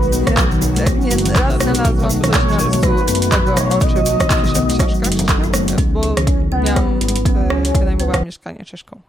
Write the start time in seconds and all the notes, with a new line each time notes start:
Already playing: B1 D#3 B3 F#4 B4
0.03 high conga, shaker
0.12 B3, shaker
0.27 B1, kick, cross-stick, closed hi-hat, mid tom, low conga, shaker
0.37 F#3, kick, clap, closed hi-hat, shaker
0.51 mid tom, shaker
0.62 B1 D#4, low conga, shaker
0.76 closed hi-hat, high conga, shaker
0.86 B3, kick, cross-stick, closed hi-hat, low conga, shaker
1.01 shaker
1.11 F#1 F#4, closed hi-hat, high conga, shaker
1.18 closed hi-hat
1.25 closed hi-hat, low conga, shaker
1.35 D#4, kick, clap, closed hi-hat, shaker
1.50 B1, shaker
1.60 B3, cross-stick, closed hi-hat, high conga, shaker
1.74 closed hi-hat, shaker
1.84 B1 F#3 A3, kick, closed hi-hat, shaker
1.99 high conga, shaker
2.09 D#4, shaker
2.23 B1, cross-stick, closed hi-hat, mid tom, low conga, shaker
2.33 B3 C#5, kick, clap, closed hi-hat, shaker
2.48 mid tom, shaker
2.59 B1 F#4, low conga, shaker
2.73 closed hi-hat, high conga, shaker
2.82 D#4 B4, kick, cross-stick, closed hi-hat, high conga, shaker
2.97 shaker
3.07 F#1 B3, closed hi-hat, high conga, shaker
3.15 closed hi-hat
3.22 B4, closed hi-hat, shaker
3.32 F#3, kick, clap, closed hi-hat, shaker
3.46 B1, shaker
3.56 D#4 C#5, cross-stick, closed hi-hat, low conga, shaker
3.71 closed hi-hat, shaker
3.80 B1 B3 D#5, kick, closed hi-hat, shaker
3.96 high conga, shaker
4.06 F#4, closed hi-hat, shaker
4.20 B1, kick, cross-stick, closed hi-hat, mid tom, low conga, shaker
4.30 D#4, kick, clap, closed hi-hat, shaker
4.44 mid tom, shaker
4.55 B1 B3, closed hi-hat, low conga, shaker
4.69 closed hi-hat, high conga, shaker
4.79 F#3, kick, cross-stick, closed hi-hat, low conga, shaker
4.94 shaker
5.04 F#1 D#4, closed hi-hat, high conga, shaker
5.12 closed hi-hat
5.19 closed hi-hat, low conga, shaker
5.28 A4, kick, clap, closed hi-hat, shaker
5.43 F#1 D#4, shaker
5.53 B3, cross-stick, closed hi-hat, high conga, shaker
5.68 closed hi-hat, shaker
5.78 C#2 C#4, kick, closed hi-hat
6.03 G#4, closed hi-hat
6.17 C#2, cross-stick, closed hi-hat, mid tom
6.27 C#4 E4, kick, closed hi-hat
6.42 mid tom
6.52 C#2 B3 C#4
6.66 closed hi-hat
6.76 G#3, kick, cross-stick, closed hi-hat
7.01 G#1 B3 E4, closed hi-hat
7.08 closed hi-hat
7.16 closed hi-hat
7.25 B3 C#4, kick, closed hi-hat
7.40 C#2
7.50 C#4 G#4, cross-stick
7.65 closed hi-hat
7.75 C#2 E4, kick, closed hi-hat
7.99 B3 C#4, closed hi-hat
8.13 C#2, kick, cross-stick, closed hi-hat, mid tom